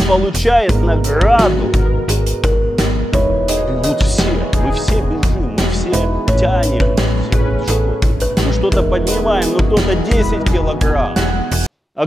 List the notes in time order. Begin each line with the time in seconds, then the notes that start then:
0.00 E1
0.34 E1, closed hi-hat
0.68 G#1 G#2 D#3 G#3 A#3 B3 D#4 G#4 A#4, kick, closed hi-hat
0.75 B3
1.04 closed hi-hat
1.21 kick
1.38 G#1 F#4, snare, closed hi-hat
1.74 G#1 D#3 B3 A#4, kick, closed hi-hat
2.08 G#1 G#4, closed hi-hat
2.26 closed hi-hat
2.44 G#1 A#4, kick, closed hi-hat
2.78 G#1, snare, closed hi-hat
3.12 E1 E3 G#3 D#4 E4 F#4 G#4 B4 C#5 D#5, kick, closed hi-hat
3.48 E3 D#4 G#4 D#5, closed hi-hat
3.84 D#5, closed hi-hat
4.01 kick
4.18 E1, snare, closed hi-hat
4.53 E1 E3 D#4 G#4, kick, closed hi-hat
4.88 E1, kick, closed hi-hat
5.23 E1, kick, closed hi-hat
5.58 E1, snare, closed hi-hat
5.92 E1 G#3 D#4 E4 B4, closed hi-hat
6.27 A1 A2 E3 A3 C#4 E4 B4 C#5, kick, closed hi-hat
6.63 closed hi-hat
6.80 B4, kick
6.97 A1, snare, closed hi-hat
7.32 A1 E3 C#4 G#4 B4, kick, closed hi-hat
7.68 A1 A4, closed hi-hat
8.02 A1, kick, closed hi-hat
8.20 B4, closed hi-hat
8.37 A1, snare, closed hi-hat
8.71 E1 E3 G#3 B3 D#4 E4 F#4 G#4 A#4 D#5, kick, closed hi-hat
9.06 G#3 E4 G#4 B4, closed hi-hat
9.42 closed hi-hat
9.59 kick
9.77 E1, snare, closed hi-hat
10.11 E1 G#3 E4 B4, kick, closed hi-hat
10.46 E1, kick, closed hi-hat
10.81 E1 G#5, kick, closed hi-hat
11.16 E1 F#5, snare, closed hi-hat
11.51 E1, open hi-hat